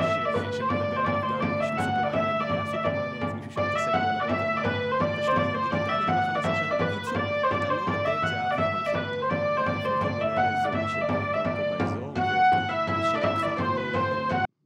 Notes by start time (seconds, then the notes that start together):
Already playing: D2
0.00 E5
0.25 D5
0.34 B4, frame drum
0.60 C5
0.69 D5, frame drum
0.96 C5
1.05 D5, frame drum
1.23 C5
1.40 D5, frame drum
1.60 E5
1.77 F#5, frame drum
2.03 D5
2.13 E5, frame drum
2.40 D5
2.49 D5, frame drum
2.67 frame drum
2.73 E5
2.84 D5, frame drum
3.03 frame drum
3.21 frame drum
3.57 D2 D5, frame drum
3.76 E5
3.93 F#5, frame drum
4.20 D5
4.28 E5, frame drum
4.56 D5
4.64 B4, frame drum
4.91 C5
5.00 D5, frame drum
5.27 C5
5.36 D5, frame drum
5.54 C5
5.71 D5, frame drum
5.89 E5
6.08 F#5, frame drum
6.35 D5
6.44 E5, frame drum
6.71 D5
6.79 B4, frame drum
6.97 frame drum
7.07 C5
7.15 D5, frame drum
7.43 C5
7.51 D5, frame drum
7.70 C5
7.87 D2 D5, frame drum
8.05 E5
8.22 F#5, frame drum
8.50 D5
8.58 E5, frame drum
8.86 D5
8.94 B4, frame drum
9.21 C5
9.30 D5, frame drum
9.57 C5
9.65 D5, frame drum
9.85 C5
10.01 D5, frame drum
10.21 E5
10.36 F#5, frame drum
10.64 D5
10.72 E5, frame drum
11.01 D5
11.09 D5, frame drum
11.33 E5
11.45 D5, frame drum
11.80 frame drum
11.98 frame drum
12.15 D2 F#4 F#5, frame drum
12.52 F#5, frame drum
12.69 E4 E5
12.87 E4 E5, frame drum
13.14 D4 D5
13.22 E4 E5, frame drum
13.42 D5
13.57 C4 C5, frame drum
13.77 B4
13.93 C4 C5, frame drum
14.11 C4 C5
14.29 F#4 F#5, frame drum